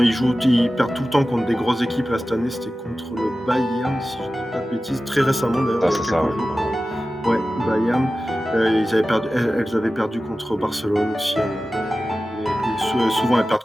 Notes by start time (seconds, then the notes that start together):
Already playing: D#2 F#5
0.22 F#3 B3 B4
0.38 E5
0.57 F#3 B3 B4 D#5
0.89 E2 E5
1.22 G3 B3 B4
1.37 F#5
1.54 G3 B3 B4 G5
1.86 E2 B4
2.20 G3 B3 B4
2.53 G3 B3 B4
2.85 E2
3.17 G3 B3 B4 B5
3.51 G3 B3 B4 A5
3.85 C2 G5
4.19 G3 E4 B4
4.34 F#5
4.52 G3 E4 B4 E5
4.88 C#2
5.20 G3 E4 A4 E6
5.54 G3 E4 A4 D6
5.88 C#2 C#6
6.23 G3 E4 A4
6.39 B5
6.57 G3 E4 A4 A5
6.73 F#5
6.91 D2
7.24 F#3 D4 A4 B5
7.60 F#3 D4 A4 A5
7.94 E2 G5
8.28 E3 B3 G4 F#5
8.46 E5
8.66 E3 B3 G4 G5
9.04 D2 D5
9.43 A3 D4 G4
9.82 A3 D4 G4
10.19 D2
10.58 A3 D4 F#4
10.96 A3 D4 F#4 F#5
11.15 D5
11.36 C2 E5
11.72 A3 E4 A4 F#5
11.91 G5
12.09 A3 E4 A4 A5
12.46 C2 B5
12.63 A5
12.81 A3 E4 A4 G5
12.99 B5
13.16 A3 E4 A4 A5
13.35 E5
13.52 D2 F#5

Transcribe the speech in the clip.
Ils jouent, ils perdent tout le temps contre des grosses équipes. Là, cette année, c'était contre le Bayern, si je dis pas de bêtises. Très récemment, d'ailleurs, ah, il y a quelques jours. Ouais, Bayern. Euh, ils avaient perdu, elles, avaient perdu contre Barcelone aussi. Hein, et, et, souvent, elles perdent